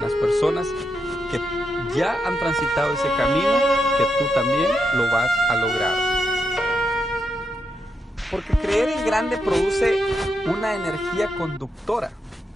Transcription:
0.01 0.48 G#4 medium
0.46 0.94 F#4 medium
0.94 2.00 F4 medium
1.99 2.96 A#4 medium
2.95 4.27 C#4 medium
2.95 4.73 C#5 medium
4.76 5.68 F5 medium
5.67 6.55 F#4 medium
5.67 6.57 F#5 medium
6.57 7.50 A#4 medium
8.46 9.39 D#4 medium
9.44 10.46 G4 medium
10.46 11.57 F4 medium

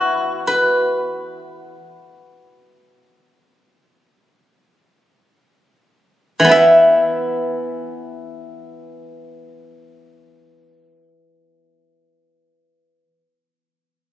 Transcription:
0.00 1.75 E3 medium
0.00 1.11 B3 medium
0.00 1.76 E4 medium
0.00 2.44 F#4 soft
0.00 4.75 E5 medium
0.47 3.17 B4 medium
6.40 13.03 E3 medium
6.45 11.73 B3 medium
6.49 10.93 E4 soft
6.49 9.62 E5 medium

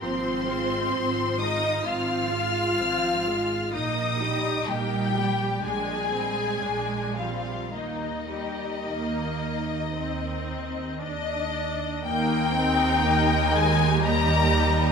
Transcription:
0.01 0.83 G#1 medium
0.01 0.45 F3 soft
0.01 0.45 C4 soft
0.01 1.40 C4 medium
0.01 1.38 C5 medium
0.01 1.37 C6 medium
0.47 0.94 G#3 soft
0.47 0.94 F4 medium
0.92 1.76 G#1 medium
0.92 1.40 F3 soft
0.92 1.40 C4 soft
1.40 1.87 G#3 soft
1.40 1.86 D#4 medium
1.40 1.87 F4 soft
1.40 1.88 D#5 medium
1.40 1.87 D#6 medium
1.86 2.68 G#1 medium
1.86 2.30 F3 medium
1.86 2.30 C4 medium
1.86 3.74 F4 medium
1.86 3.74 F5 medium
1.86 3.74 F6 medium
2.33 2.80 G#3 soft
2.33 2.79 F4 soft
2.79 3.62 G#1 medium
2.79 3.26 F3 medium
2.79 3.26 C4 medium
3.27 3.75 G#3 medium
3.27 3.74 F4 medium
3.73 4.57 A#1 medium
3.73 4.18 A#3 medium
3.73 4.68 D#4 medium
3.73 4.18 D#4 medium
3.73 4.67 D#5 medium
3.73 4.67 D#6 medium
4.21 4.69 G3 medium
4.21 4.69 G4 medium
4.68 5.53 A#1 medium
4.68 5.64 G3 medium
4.68 5.16 A#3 soft
4.68 5.16 D#4 soft
4.68 5.65 G4 medium
4.68 5.65 G5 medium
5.16 5.65 G3 soft
5.16 5.65 G4 soft
5.64 6.52 A#1 medium
5.64 7.15 G#3 medium
5.64 6.10 G#3 medium
5.64 6.10 D4 soft
5.64 7.19 G#4 medium
5.64 7.15 G#5 medium
6.14 6.65 G3 soft
6.14 6.65 C4 soft
6.64 7.61 A#1 medium
6.64 7.18 G#3 medium
6.64 7.18 D4 medium
7.17 7.74 F3 medium
7.17 7.74 G3 soft
7.17 7.74 C4 soft
7.17 7.74 F4 medium
7.17 7.73 F5 medium
7.73 8.73 D#2 medium
7.73 10.97 D#3 medium
7.73 8.27 A#3 soft
7.73 8.27 D#4 soft
7.73 10.96 D#4 medium
7.73 11.00 D#5 medium
8.31 8.87 G3 soft
8.31 8.87 G4 soft
8.86 9.83 D#2 medium
8.86 9.91 A#3 medium
9.95 10.88 D#2 medium
9.95 11.00 C4 medium
11.00 11.93 D#2 medium
11.00 12.04 D4 medium
11.00 12.01 D#5 medium
12.04 14.91 D#2 medium
12.04 12.51 A#3 medium
12.04 13.98 D#4 medium
12.04 13.97 A#4 medium
12.04 12.99 G5 medium
12.04 13.50 G5 loud
12.54 13.03 C4 medium
13.03 13.53 A#3 medium
13.03 13.99 D#5 medium
13.53 14.01 G#3 medium
13.53 14.01 G#5 loud
14.01 14.91 G3 medium
14.01 14.91 G4 medium
14.01 14.91 A#4 medium
14.01 14.91 D#5 medium
14.01 14.91 A#5 loud

